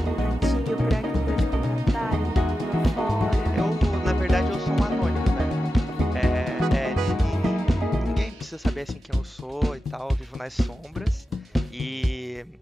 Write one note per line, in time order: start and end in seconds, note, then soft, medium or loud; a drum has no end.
0.00 0.11 E2 loud
0.00 0.40 E3 medium
0.00 0.39 G#3 medium
0.00 0.40 D#4 medium
0.00 0.38 F#4 medium
0.05 0.19 E3 medium
0.05 0.17 B3 medium
0.05 0.17 F#4 medium
0.05 0.18 G#4 medium
0.05 0.18 D#5 medium
0.05 closed hi-hat soft
0.18 0.35 A#1 medium
0.18 0.32 G#3 medium
0.18 0.36 B3 medium
0.18 0.32 D#4 medium
0.18 0.31 F#4 medium
0.18 0.32 F#4 medium
0.18 0.31 G#4 medium
0.18 0.30 D#5 loud
0.18 closed hi-hat medium
0.31 muted clean electric guitar stroke soft
0.31 closed hi-hat soft
0.41 0.59 B1 loud
0.41 2.10 C#3 medium
0.41 2.10 A#3 medium
0.41 0.56 A#3 loud
0.41 2.10 B3 medium
0.41 0.56 C#4 loud
0.41 0.61 C#4 medium
0.41 4.25 D#4 medium
0.41 0.56 D#4 loud
0.41 0.61 F#4 loud
0.41 0.61 A#4 loud
0.41 0.61 D#5 loud
0.41 kick loud
0.41 closed hi-hat medium
0.41 muted conga medium
0.54 closed hi-hat medium
0.66 0.80 B2 medium
0.66 0.80 F#3 medium
0.66 0.80 C#4 medium
0.66 0.80 F#4 medium
0.66 0.79 A#4 medium
0.66 0.78 D#5 medium
0.66 closed hi-hat medium
0.66 muted conga medium
0.78 0.96 B2 medium
0.78 0.91 A#3 medium
0.78 0.92 C#4 medium
0.78 0.90 C#4 medium
0.78 0.92 D#4 medium
0.78 0.91 F#4 medium
0.78 0.91 A#4 medium
0.78 0.91 D#5 medium
0.78 closed hi-hat soft
0.91 kick loud
0.91 snare loud
0.91 high conga medium
1.03 1.16 A#3 medium
1.03 1.16 C#4 medium
1.03 1.14 C#4 medium
1.03 1.16 D#4 medium
1.03 1.15 F#4 medium
1.03 1.15 A#4 loud
1.03 1.16 D#5 loud
1.03 closed hi-hat soft
1.14 1.32 C#2 medium
1.14 1.29 B2 medium
1.14 1.29 F#3 medium
1.14 1.30 C#4 medium
1.14 1.28 A#4 medium
1.14 1.27 D#5 medium
1.14 closed hi-hat medium
1.14 low conga medium
1.27 1.40 A#3 medium
1.27 1.38 C#4 medium
1.27 1.38 D#4 loud
1.27 muted clean electric guitar stroke soft
1.27 closed hi-hat soft
1.38 1.53 C#4 medium
1.38 1.53 D#4 medium
1.38 muted clean electric guitar stroke soft
1.38 kick loud
1.38 closed hi-hat medium
1.38 muted conga soft
1.38 low conga medium
1.52 1.60 B1 loud
1.52 1.65 B2 medium
1.52 1.64 F#3 medium
1.52 1.64 C#4 medium
1.52 1.64 F#4 medium
1.52 1.64 A#4 medium
1.52 1.65 D#5 medium
1.52 closed hi-hat medium
1.63 1.81 B2 medium
1.63 1.77 C#4 medium
1.63 1.77 D#4 medium
1.63 muted clean electric guitar stroke soft
1.63 closed hi-hat medium
1.63 muted conga soft
1.77 muted clean electric guitar stroke soft
1.77 closed hi-hat medium
1.87 1.93 C#4 soft
1.87 1.93 D#4 soft
1.87 muted clean electric guitar stroke soft
1.87 kick loud
1.87 snare loud
1.87 high conga medium
1.99 2.13 B2 medium
1.99 2.13 F#3 medium
1.99 muted clean electric guitar stroke medium
1.99 closed hi-hat soft
2.12 2.29 E2 loud
2.12 4.27 E3 medium
2.12 2.25 G#3 medium
2.12 4.27 G#3 medium
2.12 2.30 B3 medium
2.12 2.25 D#4 medium
2.12 7.16 F#4 medium
2.12 2.26 F#4 medium
2.12 2.25 F#4 medium
2.12 2.24 G#4 loud
2.12 2.24 D#5 medium
2.12 closed hi-hat medium
2.12 high conga medium
2.25 muted clean electric guitar stroke soft
2.25 closed hi-hat soft
2.36 2.53 E2 medium
2.36 2.50 G#3 loud
2.36 2.55 B3 medium
2.36 2.50 D#4 loud
2.36 2.50 F#4 loud
2.36 2.55 F#4 medium
2.36 2.55 G#4 medium
2.36 2.55 E5 loud
2.36 kick loud
2.36 closed hi-hat medium
2.36 muted conga medium
2.49 closed hi-hat medium
2.60 2.74 E3 medium
2.60 2.74 B3 medium
2.60 2.73 F#4 medium
2.60 2.73 G#4 medium
2.60 2.72 E5 medium
2.60 closed hi-hat medium
2.60 muted conga medium
2.72 2.90 E3 loud
2.72 2.85 G#3 medium
2.72 2.84 B3 medium
2.72 2.85 D#4 medium
2.72 2.86 F#4 medium
2.72 2.84 F#4 medium
2.72 2.84 G#4 medium
2.72 2.86 E5 medium
2.72 closed hi-hat soft
2.85 kick loud
2.85 snare loud
2.85 high conga medium
2.97 3.09 G#3 medium
2.97 3.08 B3 medium
2.97 3.10 D#4 medium
2.97 3.10 F#4 medium
2.97 3.08 F#4 medium
2.97 3.09 G#4 medium
2.97 3.09 D#5 medium
2.97 closed hi-hat soft
3.09 3.26 G#2 medium
3.09 3.22 E3 medium
3.09 muted clean electric guitar stroke soft
3.09 closed hi-hat medium
3.21 3.34 G#3 medium
3.21 3.31 D#4 medium
3.21 3.32 F#4 loud
3.21 muted clean electric guitar stroke soft
3.21 closed hi-hat soft
3.21 low conga medium
3.32 3.46 D#4 medium
3.32 3.47 F#4 medium
3.32 muted clean electric guitar stroke soft
3.32 kick loud
3.32 closed hi-hat medium
3.32 muted conga soft
3.45 3.54 E2 loud
3.45 3.58 E3 medium
3.45 muted clean electric guitar stroke soft
3.45 closed hi-hat medium
3.57 3.74 E3 loud
3.57 3.75 B3 medium
3.57 3.71 D#4 medium
3.57 3.69 F#4 medium
3.57 3.71 F#4 medium
3.57 3.69 G#4 medium
3.57 3.68 D#5 medium
3.57 closed hi-hat medium
3.57 muted conga soft
3.57 low conga medium
3.70 muted clean electric guitar stroke soft
3.70 closed hi-hat soft
3.81 3.98 E2 loud
3.81 3.86 D#4 soft
3.81 3.87 F#4 soft
3.81 muted clean electric guitar stroke soft
3.81 kick loud
3.81 snare loud
3.81 high conga medium
3.93 4.06 E3 medium
3.93 4.04 B3 medium
3.93 4.04 F#4 medium
3.93 4.05 G#4 medium
3.93 4.05 D#5 medium
3.93 closed hi-hat soft
4.04 4.23 C#2 medium
4.04 4.18 G#3 medium
4.04 4.24 B3 medium
4.04 4.19 D#4 medium
4.04 4.19 F#4 medium
4.04 4.18 F#4 medium
4.04 4.17 G#4 loud
4.04 4.17 D#5 loud
4.04 closed hi-hat medium
4.04 high conga medium
4.18 muted clean electric guitar stroke medium
4.18 closed hi-hat soft
4.29 4.46 D#2 loud
4.29 5.97 D#3 medium
4.29 4.43 A#3 loud
4.29 5.97 A#3 medium
4.29 4.43 C#4 medium
4.29 5.97 C#4 medium
4.29 4.48 C#4 medium
4.29 4.43 F#4 loud
4.29 4.48 F#4 medium
4.29 4.48 A#4 loud
4.29 4.49 D#5 loud
4.29 kick loud
4.29 closed hi-hat medium
4.29 muted conga medium
4.42 closed hi-hat medium
4.53 4.67 D#3 medium
4.53 4.67 C#4 medium
4.53 4.66 F#4 medium
4.53 4.66 A#4 medium
4.53 4.65 D#5 medium
4.53 closed hi-hat medium
4.53 muted conga medium
4.66 4.83 D#3 loud
4.66 4.79 A#3 medium
4.66 4.79 C#4 medium
4.66 4.78 C#4 medium
4.66 4.79 F#4 medium
4.66 4.78 F#4 medium
4.66 4.78 A#4 medium
4.66 4.78 D#5 medium
4.66 closed hi-hat soft
4.78 muted clean electric guitar stroke soft
4.78 kick loud
4.78 snare loud
4.78 high conga medium
4.90 5.03 A#3 medium
4.90 5.02 C#4 medium
4.90 5.03 F#4 medium
4.90 5.02 F#4 medium
4.90 5.03 A#4 medium
4.90 5.03 D#5 medium
4.90 closed hi-hat soft
5.02 5.19 D#2 medium
5.02 5.16 D#3 medium
5.02 5.17 C#4 medium
5.02 5.16 F#4 medium
5.02 5.15 A#4 medium
5.02 5.14 D#5 medium
5.02 closed hi-hat medium
5.02 low conga medium
5.15 5.27 A#3 medium
5.15 5.24 C#4 medium
5.15 5.25 F#4 medium
5.15 muted clean electric guitar stroke soft
5.15 closed hi-hat soft
5.26 5.40 C#4 medium
5.26 5.40 F#4 medium
5.26 muted clean electric guitar stroke soft
5.26 kick loud
5.26 closed hi-hat medium
5.26 muted conga soft
5.26 low conga medium
5.39 5.47 D#2 loud
5.39 5.52 D#3 medium
5.39 5.50 C#4 medium
5.39 5.51 F#4 medium
5.39 5.51 A#4 medium
5.39 5.51 D#5 medium
5.39 closed hi-hat medium
5.50 5.67 D#3 loud
5.50 5.64 C#4 medium
5.50 5.64 F#4 medium
5.50 muted clean electric guitar stroke soft
5.50 closed hi-hat medium
5.50 muted conga soft
5.64 muted clean electric guitar stroke medium
5.64 closed hi-hat medium
5.75 5.80 C#4 soft
5.75 5.80 F#4 soft
5.75 muted clean electric guitar stroke soft
5.75 kick loud
5.75 snare loud
5.75 high conga medium
5.87 6.00 D#3 medium
5.87 muted clean electric guitar stroke soft
5.87 closed hi-hat soft
5.98 6.16 E2 loud
5.98 7.18 E3 medium
5.98 7.18 G#3 medium
5.98 6.13 G#3 medium
5.98 6.18 B3 medium
5.98 7.18 D#4 medium
5.98 6.13 D#4 medium
5.98 6.13 F#4 medium
5.98 6.12 G#4 medium
5.98 6.11 D#5 medium
5.98 closed hi-hat medium
5.98 high conga medium
6.12 muted clean electric guitar stroke soft
6.12 closed hi-hat medium
6.23 6.40 E2 loud
6.23 6.37 G#3 loud
6.23 6.42 B3 medium
6.23 6.37 D#4 loud
6.23 6.37 F#4 loud
6.23 6.42 F#4 medium
6.23 6.42 G#4 loud
6.23 6.42 E5 medium
6.23 kick loud
6.23 closed hi-hat medium
6.23 muted conga medium
6.35 closed hi-hat soft
6.46 6.61 E3 medium
6.46 6.61 B3 medium
6.46 6.60 F#4 medium
6.46 6.59 G#4 medium
6.46 6.59 E5 medium
6.46 closed hi-hat medium
6.46 muted conga medium
6.59 6.77 E3 loud
6.59 6.72 G#3 medium
6.59 6.71 B3 medium
6.59 6.72 D#4 medium
6.59 6.72 F#4 medium
6.59 6.68 F#4 loud
6.59 6.71 F#4 medium
6.59 6.72 G#4 medium
6.59 6.68 G#4 medium
6.59 6.68 B4 loud
6.59 6.73 E5 medium
6.59 closed hi-hat soft
6.71 kick loud
6.71 snare loud
6.71 high conga medium
6.84 6.96 G#3 medium
6.84 6.95 B3 medium
6.84 6.97 D#4 medium
6.84 6.97 F#4 medium
6.84 6.95 F#4 medium
6.84 6.96 G#4 medium
6.84 6.96 D#5 medium
6.84 closed hi-hat soft
6.96 7.12 F#2 medium
6.96 7.10 E3 medium
6.96 7.11 F#4 loud
6.96 7.11 G#4 loud
6.96 7.11 B4 loud
6.96 muted clean electric guitar stroke soft
6.96 open hi-hat medium
7.08 7.21 G#3 medium
7.08 7.21 D#4 medium
7.08 7.21 F#4 loud
7.08 muted clean electric guitar stroke medium
7.08 snare soft
7.08 closed hi-hat soft
7.08 low conga medium
7.19 7.29 F#2 loud
7.19 8.15 G#3 medium
7.19 8.16 A#3 medium
7.19 8.15 D#4 medium
7.19 8.15 E4 medium
7.19 7.34 E4 medium
7.19 7.34 G#4 medium
7.19 muted clean electric guitar stroke soft
7.19 kick loud
7.19 closed hi-hat medium
7.19 muted conga soft
7.32 7.40 F#2 loud
7.32 7.46 F#3 medium
7.32 muted clean electric guitar stroke medium
7.32 closed hi-hat medium
7.44 7.61 F#3 loud
7.44 7.62 A#3 medium
7.44 7.58 E4 medium
7.44 7.57 E4 medium
7.44 7.58 G#4 medium
7.44 7.57 G#4 medium
7.44 7.56 D#5 medium
7.44 closed hi-hat medium
7.44 muted conga soft
7.44 low conga medium
7.58 muted clean electric guitar stroke medium
7.58 closed hi-hat medium
7.68 7.85 F#2 loud
7.68 muted clean electric guitar stroke soft
7.68 kick loud
7.68 snare loud
7.68 high conga medium
7.80 7.93 A#3 medium
7.80 7.92 A#3 medium
7.80 7.93 D#4 medium
7.80 7.93 E4 medium
7.80 7.92 E4 medium
7.80 7.93 G#4 medium
7.80 7.93 D#5 medium
7.80 closed hi-hat soft
7.92 8.09 A#1 loud
7.92 8.06 F#3 medium
7.92 8.11 A#3 medium
7.92 8.05 E4 medium
7.92 8.05 G#4 loud
7.92 8.04 D#5 medium
7.92 closed hi-hat medium
7.92 high conga medium
8.05 8.18 A#3 medium
8.05 8.18 D#4 medium
8.05 8.18 E4 medium
8.05 8.18 G#4 medium
8.05 muted clean electric guitar stroke soft
8.05 closed hi-hat soft
8.17 kick medium
8.17 crash medium
8.17 muted conga medium
8.29 closed hi-hat soft
8.40 closed hi-hat medium
8.40 muted conga medium
8.52 closed hi-hat soft
8.65 kick loud
8.65 snare loud
8.65 high conga medium
8.78 closed hi-hat soft
8.89 closed hi-hat medium
8.89 low conga medium
9.02 closed hi-hat soft
9.12 kick medium
9.12 closed hi-hat medium
9.12 muted conga soft
9.12 low conga medium
9.26 closed hi-hat soft
9.39 closed hi-hat soft
9.39 muted conga soft
9.52 closed hi-hat soft
9.62 kick medium
9.62 snare medium
9.62 high conga medium
9.74 closed hi-hat soft
9.86 closed hi-hat soft
9.86 high conga medium
9.99 closed hi-hat soft
10.10 kick loud
10.10 closed hi-hat medium
10.10 muted conga medium
10.23 closed hi-hat soft
10.34 closed hi-hat medium
10.34 muted conga medium
10.46 closed hi-hat soft
10.59 kick loud
10.59 snare medium
10.59 high conga medium
10.72 closed hi-hat soft
10.84 closed hi-hat medium
10.96 closed hi-hat soft
10.96 low conga medium
11.06 kick loud
11.06 closed hi-hat medium
11.06 muted conga soft
11.20 closed hi-hat soft
11.32 closed hi-hat medium
11.32 muted conga soft
11.32 low conga medium
11.45 closed hi-hat soft
11.55 kick loud
11.55 snare loud
11.55 high conga medium
11.67 closed hi-hat soft
11.80 closed hi-hat medium
11.80 high conga medium
11.92 closed hi-hat soft
12.03 kick loud
12.03 closed hi-hat medium
12.03 muted conga medium